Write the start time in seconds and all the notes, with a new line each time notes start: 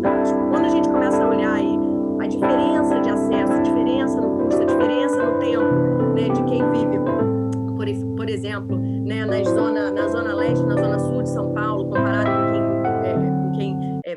0.04 G3 C4 D4 E4 A4
0.51 G3 C4 D4 E4 A4
0.94 G3 C4 D4 E4 A4
1.11 G3 C4 D4 E4 A4
2.42 G3 C4 D4 E4 A4
2.90 G3 C4 D4 E4 A4
3.32 G3 C4 D4 E4 A4
3.49 G3 C4 D4 E4 A4
4.23 F#4 D5
4.40 E4 C5
4.51 F#4 G4 D5 E5
4.68 E4 B4 C5 G5
4.81 D4 B4
5.13 B4
5.20 E4 C5
5.60 D4 B4
5.70 C3 E3 B3
6.00 C4 A4
6.30 B3 G4
6.60 D4 B4
7.06 E4 C5
7.19 A2 G3 C4 A4
8.69 A2 G3 C4
9.29 F#4 D5
9.46 E4 C5
9.58 D4 B4
9.98 E4 C5
10.38 D4 B4
10.47 C3 E3 B3
10.77 G4 D5
11.95 A2 G3 C4 E4 C5
12.19 D#5
12.26 G4 E5
12.85 A4 F#5
13.15 D3 F#3 C4